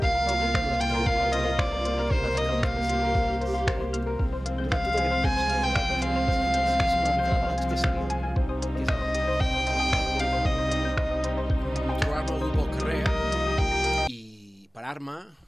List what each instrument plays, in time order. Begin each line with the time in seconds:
0.02 analog synth bass C2, string section C3 A#3 F4, upright piano A#3, violin F5, synth arpeggio sound F6, kick
0.15 synth arpeggio sound A#4, upright piano A#4
0.28 upright piano A#3, synth arpeggio sound C6, closed hi-hat
0.42 upright piano A#3, synth arpeggio sound A#4
0.54 synth arpeggio sound C5, upright piano C5, finger snap, kick
0.67 upright piano A#3, synth arpeggio sound F6
0.80 upright piano F4, synth arpeggio sound A#4, violin G5, closed hi-hat
0.93 upright piano A#4, synth arpeggio sound C6
1.06 upright piano A#3, synth arpeggio sound A#4, violin F5, kick
1.20 upright piano A#4, synth arpeggio sound C5
1.32 upright piano C5, violin D#5, synth arpeggio sound F6, closed hi-hat
1.45 synth arpeggio sound A#4, upright piano F5
1.59 upright piano C5, violin D5, synth arpeggio sound C6, finger snap, kick
1.72 upright piano A#3, synth arpeggio sound A#4
1.84 upright piano A#3, synth arpeggio sound C5, closed hi-hat
1.98 upright piano A#4, synth arpeggio sound F6
2.11 upright piano A#3, string section G4, synth arpeggio sound A#4, violin C5, kick
2.24 upright piano A#4, synth arpeggio sound C6
2.37 upright piano A#3, synth arpeggio sound A#4, violin D#5, closed hi-hat
2.50 upright piano A#3, synth arpeggio sound C5
2.63 upright piano C5, violin F5, synth arpeggio sound F6, finger snap, kick
2.76 upright piano A#3, synth arpeggio sound A#4
2.89 upright piano F4, synth arpeggio sound C6, closed hi-hat
3.02 synth arpeggio sound A#4, upright piano A#4
3.15 upright piano A#3, synth arpeggio sound C5, kick
3.28 upright piano A#4, synth arpeggio sound F6
3.41 synth arpeggio sound A#4, upright piano C5, closed hi-hat
3.54 upright piano F5, synth arpeggio sound C6
3.67 synth arpeggio sound A#4, upright piano C5, finger snap, kick
3.81 upright piano A#3, synth arpeggio sound C5
3.93 upright piano A#3, synth arpeggio sound F6, closed hi-hat
4.06 synth arpeggio sound A#4, upright piano A#4
4.19 analog synth bass C2, string section F3 G#3 C4, upright piano C4, synth arpeggio sound F6, kick
4.33 synth arpeggio sound C5, upright piano C5
4.46 upright piano C4, synth arpeggio sound F5, closed hi-hat
4.58 upright piano C4, synth arpeggio sound G6
4.71 synth arpeggio sound C5, upright piano F5, violin F5, finger snap, kick
4.84 upright piano C4, synth arpeggio sound F6
4.97 upright piano G#4, synth arpeggio sound C5, closed hi-hat
5.11 upright piano C5, synth arpeggio sound F5
5.23 upright piano C4, violin G#5, synth arpeggio sound G6, kick
5.36 synth arpeggio sound C5, upright piano C5
5.49 upright piano F5, synth arpeggio sound F6, closed hi-hat
5.63 synth arpeggio sound C5, violin G5, upright piano G#5
5.75 upright piano F5, synth arpeggio sound F5, finger snap, kick
5.89 upright piano C4, synth arpeggio sound G6
6.01 upright piano C4, synth arpeggio sound C5, violin F5, closed hi-hat
6.15 upright piano C5, synth arpeggio sound F6
6.28 upright piano C4, synth arpeggio sound C5, kick
6.41 upright piano C5, synth arpeggio sound F5
6.54 upright piano C4, synth arpeggio sound G6, closed hi-hat
6.67 upright piano C4, synth arpeggio sound C5
6.80 upright piano F5, synth arpeggio sound F6, finger snap, kick
6.92 upright piano C4, synth arpeggio sound C5
7.05 upright piano G#4, synth arpeggio sound F5, closed hi-hat
7.19 upright piano C5, synth arpeggio sound G6
7.32 upright piano C4, synth arpeggio sound C5, kick
7.45 upright piano C5, synth arpeggio sound F6
7.58 upright piano C4, synth arpeggio sound G#5, closed hi-hat
7.71 upright piano F4, synth arpeggio sound F5
7.84 upright piano C4, synth arpeggio sound F6, finger snap, kick
7.97 upright piano G#4, synth arpeggio sound C5
8.10 upright piano G#5, synth arpeggio sound G#5, closed hi-hat
8.23 upright piano F4, synth arpeggio sound G#5
8.36 analog synth bass C2, string section C3 G3 D#4, upright piano C4, synth arpeggio sound C5, kick
8.49 upright piano C5, synth arpeggio sound D#6
8.62 upright piano C4, synth arpeggio sound C5, closed hi-hat
8.75 upright piano C4, synth arpeggio sound D#5
8.88 violin D#5, upright piano D#5, synth arpeggio sound G6, finger snap, kick
9.02 upright piano C4, synth arpeggio sound C5
9.15 upright piano G4, synth arpeggio sound D#6, closed hi-hat
9.28 upright piano C5, synth arpeggio sound C5
9.41 upright piano C4, synth arpeggio sound D#5, violin G5, kick
9.54 upright piano C5, synth arpeggio sound G6
9.67 synth arpeggio sound C5, upright piano D#5, closed hi-hat
9.80 upright piano G5, synth arpeggio sound D#6
9.93 synth arpeggio sound C5, upright piano D#5, finger snap, kick
10.06 upright piano C4, synth arpeggio sound D#5
10.19 upright piano C4, violin F5, synth arpeggio sound G6, closed hi-hat
10.32 upright piano C5, synth arpeggio sound C5
10.45 upright piano C4, violin D#5, synth arpeggio sound D#6, kick
10.58 upright piano C5, synth arpeggio sound C5
10.72 upright piano C4, synth arpeggio sound D#5, closed hi-hat
10.84 upright piano C4, synth arpeggio sound G6
10.97 synth arpeggio sound C5, upright piano D#5, finger snap, kick
11.11 upright piano C4, synth arpeggio sound D#6
11.24 upright piano G4, synth arpeggio sound C5, closed hi-hat
11.37 upright piano C5, synth arpeggio sound D#5
11.50 upright piano C4, synth arpeggio sound G6, kick
11.63 synth arpeggio sound C5, upright piano C5
11.76 upright piano D#5, synth arpeggio sound D#6, closed hi-hat
11.89 synth arpeggio sound C5, upright piano G5
12.02 synth arpeggio sound D#5, upright piano D#5, finger snap, kick
12.15 upright piano C4, synth arpeggio sound G6
12.28 upright piano C4, synth arpeggio sound C5, closed hi-hat
12.41 upright piano C5, synth arpeggio sound D#6
12.54 analog synth bass C2, string section F3, upright piano A#3, synth arpeggio sound A#4, kick
12.68 upright piano G4, synth arpeggio sound D#5
12.80 upright piano A#3, synth arpeggio sound D#6, closed hi-hat
12.94 upright piano A#3, synth arpeggio sound A#4
13.06 upright piano A#4, violin D#5, synth arpeggio sound A#5, finger snap, kick
13.20 upright piano A#3, synth arpeggio sound A#4
13.32 upright piano F4, synth arpeggio sound D#5, closed hi-hat
13.45 upright piano G4, synth arpeggio sound D#6
13.58 upright piano A#3, synth arpeggio sound A#4, violin G5, kick
13.71 upright piano G4, synth arpeggio sound A#5
13.84 synth arpeggio sound A#4, upright piano A#4, closed hi-hat
13.97 synth arpeggio sound D#5, upright piano D#5